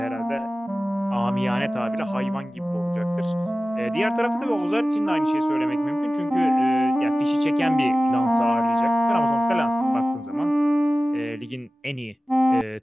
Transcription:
Already playing: C4
0.17 A#3
0.67 G3
1.61 A3
2.06 G3
2.52 F3
3.46 A3
3.95 A#3
4.43 D4
5.07 D#4
5.69 D4
6.30 C4
6.95 D4
7.61 C4
8.26 A#3
9.81 C4
10.29 D4
12.30 C4

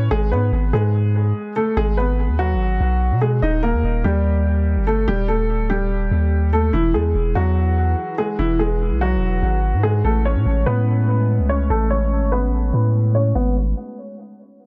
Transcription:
0.11 G#1 G#3 G#4
0.32 G#2 B3 B4
0.52 G#1
0.73 G#2 G#3 G#4
1.56 A3 A4
1.77 G#1 G#3 G#4
1.97 B3 B4
2.28 D#2
2.39 F#3 F#4
2.54 G#1
2.80 B1
3.11 B2
3.21 G#3 G#4
3.42 D#1 D#4 D#5
3.63 A#3 A#4
3.73 D#2
3.83 D#1
4.04 D#2 G3 G4
4.77 G1
4.87 A3 A4
5.08 D#1 G3 G4
5.28 A3 A4
5.59 D1
5.70 G3 G4
5.85 D#1
6.11 D#2
6.53 A3 A4
6.73 E1 E3 E4 G#4 B4
6.94 E2 G#3 G#4
7.15 E1
7.35 E2 F#3 F#4
8.18 G#3 G#4
8.39 E1 E3 E4
8.59 G#3 G#4
8.91 B1
9.01 F#3 F#4
9.16 E1
9.42 G#1
9.73 G#2
9.83 G#3 G#4
10.04 A1 G#3 A3 C#4 A4
10.25 C#4 C#5
10.35 A2
10.46 A1
10.66 A2 B3 B4
11.39 C#2
11.49 C#4 C#5
11.70 A1 A3 A4
11.90 C#4 C#5
12.22 G#1
12.32 B3 B4
12.47 A1
12.73 A2
13.15 C#4 C#5
13.35 G#1 B3

